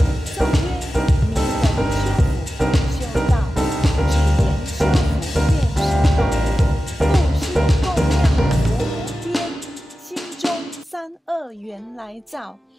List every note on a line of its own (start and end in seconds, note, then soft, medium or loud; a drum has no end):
0.26 open hi-hat loud
0.26 cabasa medium
0.39 0.76 C2 medium
0.39 0.49 G3 medium
0.39 0.49 C4 medium
0.39 0.50 D4 medium
0.39 0.50 D#4 medium
0.39 0.50 A#4 medium
0.39 cabasa medium
0.53 kick loud
0.53 snare loud
0.53 cabasa soft
0.81 muted picked electric bass stroke soft
0.81 open hi-hat loud
0.81 cabasa medium
0.94 1.05 C2 medium
0.94 1.04 G3 medium
0.94 1.04 C4 medium
0.94 1.04 D4 medium
0.94 1.05 D#4 medium
0.94 1.05 A#4 medium
0.94 cabasa medium
1.08 kick loud
1.08 cabasa medium
1.22 kick medium
1.36 1.77 C2 medium
1.36 1.74 G3 medium
1.36 1.74 C4 medium
1.36 1.74 D4 medium
1.36 1.74 D#4 medium
1.36 1.74 A4 loud
1.36 open hi-hat loud
1.36 cabasa medium
1.50 cabasa medium
1.64 kick loud
1.64 snare loud
1.64 cabasa soft
1.77 2.13 G1 medium
1.77 2.15 G3 medium
1.77 2.15 C4 medium
1.77 2.15 D4 medium
1.77 2.15 D#4 medium
1.77 2.16 A#4 medium
1.91 open hi-hat loud
1.91 cabasa medium
2.06 cabasa medium
2.18 2.29 C2 medium
2.18 2.28 G3 medium
2.18 2.28 C4 medium
2.18 2.29 D4 medium
2.18 2.29 D#4 medium
2.18 2.29 A#4 medium
2.18 kick loud
2.18 cabasa soft
2.46 open hi-hat medium
2.46 cabasa medium
2.59 2.96 C2 medium
2.59 2.69 G3 medium
2.59 2.70 C4 medium
2.59 2.70 D4 medium
2.59 2.70 D#4 medium
2.59 2.70 A#4 loud
2.59 cabasa medium
2.74 kick loud
2.74 snare loud
2.74 cabasa medium
3.00 muted picked electric bass stroke soft
3.00 open hi-hat medium
3.00 cabasa medium
3.14 3.25 C2 loud
3.14 3.24 G3 medium
3.14 3.25 C4 medium
3.14 3.25 D4 medium
3.14 3.25 D#4 medium
3.14 3.25 A#4 medium
3.14 cabasa medium
3.29 kick loud
3.29 cabasa soft
3.42 muted picked electric bass stroke soft
3.56 3.97 C2 medium
3.56 3.94 G3 medium
3.56 3.94 C4 medium
3.56 3.94 D4 medium
3.56 3.94 D#4 medium
3.56 3.95 A4 loud
3.56 open hi-hat loud
3.56 cabasa medium
3.71 cabasa medium
3.84 kick loud
3.84 snare loud
3.84 cabasa soft
3.97 4.34 D2 medium
3.97 4.35 G3 medium
3.97 4.35 C4 medium
3.97 4.35 D4 medium
3.97 4.36 F4 medium
3.97 4.36 A#4 loud
4.11 open hi-hat loud
4.11 cabasa medium
4.27 cabasa medium
4.38 4.49 D2 loud
4.38 4.49 G3 medium
4.38 4.49 C4 medium
4.38 4.49 D4 medium
4.38 4.49 F4 medium
4.38 4.49 A#4 medium
4.38 kick loud
4.38 cabasa soft
4.66 open hi-hat loud
4.66 cabasa medium
4.80 5.16 D2 medium
4.80 4.90 G3 medium
4.80 4.90 C4 medium
4.80 4.90 D4 medium
4.80 4.90 F4 medium
4.80 4.90 A#4 loud
4.80 cabasa medium
4.94 kick loud
4.94 snare loud
4.94 cabasa soft
5.21 muted picked electric bass stroke soft
5.21 open hi-hat loud
5.21 cabasa medium
5.35 5.46 D2 loud
5.35 5.45 G3 medium
5.35 5.45 C4 medium
5.35 5.45 D4 medium
5.35 5.45 F4 medium
5.35 5.45 A#4 medium
5.35 cabasa medium
5.49 kick loud
5.49 cabasa soft
5.63 kick medium
5.76 6.19 D2 medium
5.76 6.14 G3 medium
5.76 6.14 C4 medium
5.76 6.14 D4 medium
5.76 6.15 F4 medium
5.76 6.15 G4 loud
5.76 open hi-hat loud
5.76 cabasa medium
5.91 cabasa medium
6.04 kick loud
6.04 snare loud
6.04 cabasa soft
6.17 6.54 A1 medium
6.17 6.55 G3 medium
6.17 6.56 C4 medium
6.17 6.56 D4 medium
6.17 6.56 F4 medium
6.17 6.56 A#4 loud
6.31 open hi-hat loud
6.31 cabasa medium
6.46 cabasa medium
6.59 6.70 D2 loud
6.59 6.69 G3 medium
6.59 6.69 C4 medium
6.59 6.69 D4 medium
6.59 6.69 F4 medium
6.59 6.69 A#4 medium
6.59 kick loud
6.59 cabasa soft
6.86 open hi-hat medium
6.86 cabasa medium
7.00 7.36 D2 medium
7.00 7.10 G3 medium
7.00 7.10 C4 medium
7.00 7.10 D4 medium
7.00 7.10 F4 medium
7.00 7.10 A#4 loud
7.00 cabasa medium
7.14 kick loud
7.14 snare loud
7.14 cabasa soft
7.41 muted picked electric bass stroke soft
7.41 snare medium
7.41 open hi-hat loud
7.41 cabasa medium
7.55 7.66 D2 medium
7.55 7.65 G3 medium
7.55 7.65 C4 medium
7.55 7.65 D4 medium
7.55 7.65 F4 medium
7.55 7.65 A#4 medium
7.55 cabasa medium
7.69 kick loud
7.69 snare medium
7.69 cabasa soft
7.83 muted picked electric bass stroke soft
7.83 snare medium
7.96 8.39 D2 medium
7.96 8.34 G3 medium
7.96 8.35 C4 medium
7.96 8.35 D4 medium
7.96 8.35 F4 medium
7.96 8.35 A#4 medium
7.96 open hi-hat medium
7.96 high tom medium
7.96 cabasa medium
8.10 snare medium
8.10 cabasa medium
8.24 kick loud
8.24 snare medium
8.24 cabasa medium
8.37 8.74 A1 medium
8.37 8.47 G3 medium
8.37 8.48 C4 medium
8.37 8.48 D4 medium
8.37 8.48 F4 medium
8.37 8.48 A#4 loud
8.37 mid tom medium
8.51 mid tom medium
8.51 open hi-hat loud
8.51 cabasa medium
8.65 mid tom medium
8.65 cabasa medium
8.78 10.84 G3 medium
8.78 10.84 D4 medium
8.78 10.84 D#4 medium
8.78 10.84 F4 medium
8.78 10.84 A#4 medium
8.78 crash medium
8.78 cabasa soft
9.07 cabasa medium
9.22 cabasa medium
9.35 snare loud
9.35 cabasa soft
9.62 cabasa medium
9.76 cabasa medium
9.90 cabasa soft
10.16 snare medium
10.16 cabasa medium
10.32 cabasa medium
10.44 snare loud
10.44 cabasa soft
10.72 cabasa medium